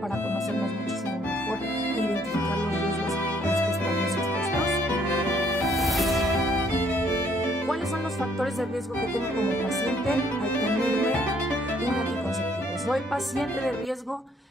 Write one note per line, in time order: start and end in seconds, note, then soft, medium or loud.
0.00 0.12 A2 medium
0.00 0.12 A3 medium
0.00 0.15 A3 soft
0.00 0.15 C4 medium
0.00 0.15 E4 medium
0.11 0.48 A2 medium
0.11 1.20 C4 medium
0.11 0.51 E5 medium
0.49 0.83 A3 medium
0.49 0.83 C4 medium
0.49 1.19 E4 medium
0.49 0.83 E4 medium
0.49 0.86 C5 loud
0.86 1.20 A3 medium
0.86 1.20 C4 medium
0.86 1.20 E4 medium
0.86 0.94 E5 loud
1.05 1.13 G5 loud
1.22 1.59 C2 medium
1.22 1.59 D4 medium
1.22 2.30 E4 medium
1.22 1.60 A5 loud
1.60 1.93 A3 medium
1.60 1.98 C4 medium
1.60 1.93 C4 medium
1.60 1.94 E4 medium
1.60 1.99 F5 loud
1.96 2.30 A3 medium
1.96 2.30 C4 medium
1.96 2.33 E4 medium
1.96 2.30 E4 medium
1.96 2.15 E5 loud
2.15 2.19 D5 loud
2.25 2.35 C5 loud
2.33 2.70 E2 medium
2.33 3.06 G4 loud
2.33 3.40 G4 medium
2.33 2.70 B4 loud
2.71 3.04 G3 medium
2.71 3.04 B3 medium
2.71 3.04 E4 medium
2.71 3.09 G4 loud
3.07 3.40 G3 medium
3.07 3.40 B3 medium
3.07 3.41 E4 medium
3.07 3.43 G4 loud
3.07 3.43 B4 loud
3.43 3.79 G2 medium
3.43 4.49 E4 loud
3.43 3.79 E4 medium
3.43 3.79 E5 loud
3.80 4.13 G3 medium
3.80 4.13 B3 medium
3.80 4.18 E4 loud
3.80 4.13 E4 medium
3.80 4.18 C5 loud
4.16 4.49 G3 medium
4.16 4.50 B3 medium
4.16 4.50 E4 medium
4.16 4.55 G4 loud
4.16 4.36 B4 loud
4.34 4.47 A4 loud
4.45 4.54 G4 loud
4.53 4.88 D2 loud
4.53 5.57 F4 loud
4.53 4.89 F4 loud
4.53 4.88 D5 loud
4.89 5.21 G3 medium
4.89 5.22 B3 medium
4.89 5.22 F4 medium
4.89 5.60 G4 loud
4.89 4.96 B4 loud
5.07 5.24 C5 loud
5.25 5.57 G3 medium
5.25 5.58 B3 medium
5.25 5.58 F4 medium
5.25 5.62 D5 loud
5.61 5.96 C2 loud
5.61 6.66 E4 loud
5.61 5.99 E4 loud
5.61 5.99 G5 loud
5.97 6.30 G3 medium
5.97 6.30 C4 medium
5.97 6.31 E4 medium
5.97 6.71 G4 loud
5.97 6.36 E5 loud
6.34 6.66 G3 medium
6.34 6.67 C4 medium
6.34 6.67 E4 medium
6.34 6.70 G5 loud
6.70 7.06 F2 medium
6.70 7.80 A4 loud
6.70 7.77 A4 medium
6.70 6.88 F5 loud
6.88 7.06 E5 loud
7.07 7.40 A3 medium
7.07 7.40 C4 medium
7.07 7.40 F4 medium
7.07 7.27 D5 loud
7.25 7.45 E5 loud
7.43 7.77 A3 medium
7.43 7.77 C4 medium
7.43 7.78 F4 medium
7.43 7.63 D5 loud
7.62 7.80 C5 medium
7.80 8.18 G2 medium
7.80 8.73 G4 medium
7.80 8.71 G4 medium
7.80 8.19 C5 medium
8.18 8.53 G3 medium
8.18 8.53 B3 medium
8.18 8.53 D4 medium
8.18 8.56 B4 medium
8.57 8.90 G3 soft
8.57 8.91 B3 medium
8.57 8.91 D4 medium
8.94 10.01 C2 medium
8.94 9.06 G4 loud
8.94 9.06 G5 loud
9.07 9.12 F4 medium
9.07 9.20 F5 medium
9.13 9.42 G4 medium
9.19 9.32 E4 medium
9.19 9.32 E5 loud
9.31 9.49 C4 medium
9.31 9.61 C4 medium
9.31 9.70 A4 medium
9.31 9.52 C5 loud
9.50 9.79 G3 medium
9.50 9.54 D4 loud
9.50 9.63 D5 loud
9.59 9.63 E4 medium
9.59 9.68 E5 medium
9.68 9.97 C4 medium
9.68 9.75 D4 loud
9.68 10.79 G4 medium
9.68 9.89 D5 loud
9.86 9.90 C4 loud
9.86 10.04 E4 medium
9.86 9.99 C5 loud
9.96 9.99 B3 medium
9.96 10.04 B4 loud
10.05 11.11 A1 medium
10.05 10.19 C4 loud
10.05 10.20 C5 loud
10.18 10.32 D4 loud
10.18 10.30 D5 loud
10.23 10.52 A4 medium
10.30 10.42 B3 loud
10.30 10.35 B4 loud
10.41 10.70 C4 medium
10.41 10.57 C4 loud
10.41 10.56 C5 loud
10.55 10.68 D4 loud
10.55 10.68 D5 loud
10.59 10.88 A3 medium
10.67 10.80 E4 loud
10.67 10.77 E5 loud
10.78 11.07 C4 medium
10.78 11.02 C4 loud
10.78 11.13 A4 loud
10.78 11.05 C5 loud
10.96 11.14 E4 medium
11.03 11.07 E4 loud
11.03 11.16 E5 loud
11.14 11.84 D2 loud
11.14 11.52 F4 loud
11.14 11.19 A4 loud
11.14 11.26 A5 loud
11.26 11.31 G4 loud
11.26 11.32 G5 loud
11.32 11.61 A4 medium
11.38 11.52 F4 medium
11.38 11.44 F5 loud
11.50 11.70 D4 loud
11.50 11.80 D4 medium
11.50 11.86 D5 medium
11.50 11.58 D5 loud
11.68 11.87 A3 medium
11.68 11.77 E4 medium
11.68 11.72 E5 loud
11.78 11.87 F4 medium
11.78 11.88 F5 loud
11.86 12.23 F2 medium
11.86 12.08 G4 medium
11.86 12.23 C5 medium
11.86 12.05 G5 loud
12.05 12.22 D4 medium
12.05 12.13 F4 medium
12.05 12.22 A4 medium
12.05 12.09 F5 medium
12.14 12.22 E4 medium
12.14 12.23 E5 medium
12.23 13.32 G2 medium
12.23 12.60 E4 medium
12.23 12.57 B4 medium
12.23 12.63 E5 loud
12.42 12.72 B4 medium
12.61 12.91 D4 medium
12.61 13.16 D4 medium
12.61 13.17 D5 medium
12.61 12.77 F5 medium
12.75 13.09 B3 soft
12.75 12.89 E5 medium
12.87 13.01 D5 medium
12.98 13.28 D4 medium
12.98 13.19 B4 medium
13.17 13.36 G4 medium
13.17 13.27 C5 medium
13.28 13.36 D5 medium
13.35 13.85 C2 medium
13.35 13.40 G4 medium
13.35 13.75 G4 medium
13.35 13.41 G5 medium
13.48 13.53 F4 medium
13.48 13.60 F5 medium
13.54 13.84 C5 medium
13.60 13.71 E4 medium
13.60 13.66 E5 medium
13.72 13.79 C4 medium
13.72 13.85 E4 medium
13.72 13.85 A4 medium
13.72 13.80 C5 medium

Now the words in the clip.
para conocernos muchísimo mejor e identificar los riesgos a los que estamos expuestos. ¿Cuáles son los factores de riesgo que tengo como paciente al ponerme eh, un anticonceptivo? ¿Soy paciente de riesgo